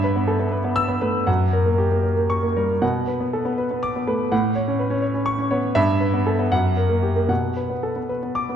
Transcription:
grand piano
Already playing: G2 E5
0.04 B4
0.16 B3
0.28 A4
0.39 B3
0.51 B4
0.64 B3
0.76 E6
0.89 B3
1.01 A3 B4
1.27 F#2 F#5
1.53 A#4
1.66 A#3
1.78 G4
1.91 A#3
2.03 A#4
2.17 A#3
2.30 C#6
2.43 A#3
2.57 G3 A#4
2.82 B2 F#5
3.07 B4
3.20 B3
3.33 A4
3.45 B3
3.58 B4
3.71 B3
3.83 D6
3.96 B3
4.07 A3 B4
4.32 A2 F#5
4.55 C#5
4.68 C#4
4.79 B4
4.90 C#4
5.02 C#5
5.14 C#4
5.26 C#6
5.39 C#4
5.51 B3 C#5
5.75 G2 E5
6.00 B4
6.14 B3
6.26 A4
6.39 B3
6.52 F#2 F#5
6.77 A#4
6.89 A#3
7.03 G4
7.16 A#3
7.29 B2 F#5
7.57 B4
7.70 B3
7.83 A4
7.96 B3
8.09 B4
8.23 B3
8.35 D6
8.49 B3

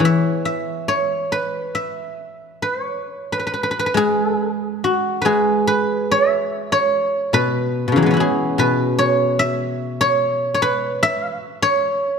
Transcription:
guzheng
Already playing: B3 C#4 E4 F#4 G#4 B4 C#5
0.00 E3
0.05 E5
0.45 E5
0.88 C#5
1.32 B4
1.75 E5
2.62 B4
2.82 C#5
3.32 B4
3.39 B4
3.47 B4
3.54 B4
3.63 B4
3.71 B4
3.79 B4
3.86 B4
3.94 G#3 G#4
4.84 F#4
5.22 G#3 B4
5.26 G#4
5.67 B4
6.12 E5
6.72 C#5
7.33 B2 B4
7.88 B2
7.92 C#3 E3
7.97 F#3
8.02 G#3 B3
8.11 C#4 E4
8.17 F#4 G#4
8.58 B2 B4
8.99 C#5
9.39 E5
10.01 C#5
10.54 C#5
10.62 B4
11.03 E5
11.62 C#5

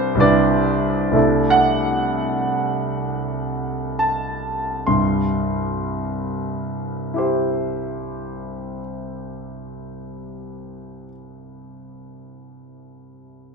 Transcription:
grand piano
Already playing: C2 G3 D4 E4 B4 C5 D5
0.15 C2 G3 D4
0.19 E4 B4 D5
1.11 C2 A3 D4 E4
1.16 A4
1.50 F#5
3.99 A5
4.87 C2 G2 C6
7.14 E4 G4
7.18 C5

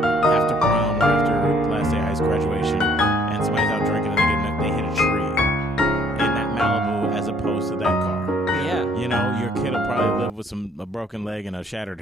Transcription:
grand piano
Already playing: A#2 D#3 A#3 F#4 F#5 D#6 F#6
0.03 F5 F6
0.23 D#3 A#3 F#4 D#5 A#5 D#6
0.61 A#1 D5 A#5 D6
1.01 D3 A#3 G#4 F5 D6 F6
1.43 D3 A#3 G#4
1.81 D#2
2.19 D#3 A#3 F#4
2.61 D#3 A#3 F#4
2.80 F#5 F#6
2.99 G#2 G#5 D#6 G#6
3.39 D#3 C4 G#4
3.57 A#5 A#6
3.80 D#3 C4 G#4
4.17 D#2 C6 G#6 C7
4.58 D#3 C4 G#4
4.98 D#3 C4 G#4 D#6 C7 D#7
5.37 C#2 C#6 G#6 C#7
5.78 F3 C#4 G#4 A#5 F6 A#6
6.19 F3 C#4 G#4 G#5 F6 G#6
6.60 G#2 F5 C#6 F6
7.02 F3 C#4 G#4
7.44 F3 C#4 G#4
7.85 F#2 D#5 A#5 D#6
8.28 F#3 C#4 A#4
8.47 A#5 F#6 A#6
8.71 F#3 C#4 A#4
9.11 G#2 G#5 F6 G#6
9.55 F3 C#4 G#4
9.74 F5 F6
9.97 G#2 F#3 C4 A#4 D#5 C6 D#6

